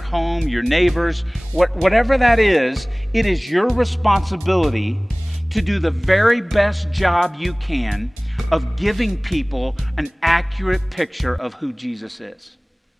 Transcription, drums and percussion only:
0.41 kick medium
0.41 closed hi-hat medium
0.66 closed hi-hat medium
0.88 kick loud
0.88 cross-stick medium
0.88 closed hi-hat medium
1.35 kick medium
1.35 open hi-hat medium
1.58 closed hi-hat medium
1.81 kick medium
1.81 closed hi-hat medium
2.28 kick medium
2.28 open hi-hat soft
2.54 closed hi-hat soft
2.76 kick loud
2.76 cross-stick loud
2.76 closed hi-hat medium
3.22 kick medium
3.22 closed hi-hat medium
3.47 closed hi-hat medium
3.70 kick loud
3.70 closed hi-hat medium
4.16 kick loud
4.16 closed hi-hat medium
4.41 closed hi-hat medium
4.63 kick loud
4.63 cross-stick loud
4.63 closed hi-hat medium
5.10 kick medium
5.10 open hi-hat medium
5.34 closed hi-hat soft
5.57 kick loud
5.57 closed hi-hat medium
6.03 kick medium
6.03 open hi-hat soft
6.30 closed hi-hat soft
6.51 kick loud
6.51 cross-stick loud
6.51 closed hi-hat medium
6.98 kick medium
6.98 closed hi-hat medium
7.22 closed hi-hat medium
7.45 kick loud
7.45 closed hi-hat medium
7.92 kick medium
7.92 closed hi-hat medium
8.16 closed hi-hat medium
8.39 kick loud
8.39 cross-stick loud
8.39 closed hi-hat medium
8.86 kick medium
8.86 open hi-hat medium
9.09 closed hi-hat medium
9.32 kick loud
9.32 closed hi-hat medium
9.79 kick medium
9.79 closed hi-hat medium
10.05 closed hi-hat soft
10.27 kick loud
10.27 cross-stick loud
10.27 closed hi-hat medium
10.73 kick medium
10.73 closed hi-hat medium
10.98 closed hi-hat medium
11.20 kick loud
11.20 closed hi-hat medium

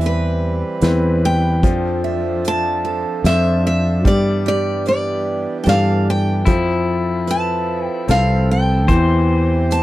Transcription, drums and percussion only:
0.01 closed hi-hat soft
0.81 snare medium
0.81 closed hi-hat medium
1.63 kick loud
1.63 closed hi-hat medium
2.45 closed hi-hat medium
3.25 snare medium
3.25 closed hi-hat medium
4.05 kick loud
4.05 closed hi-hat medium
4.86 closed hi-hat medium
5.66 snare medium
5.66 closed hi-hat soft
6.46 kick loud
6.46 closed hi-hat medium
7.28 closed hi-hat soft
8.08 snare medium
8.08 closed hi-hat medium
8.89 kick loud
8.89 closed hi-hat medium
9.71 closed hi-hat soft

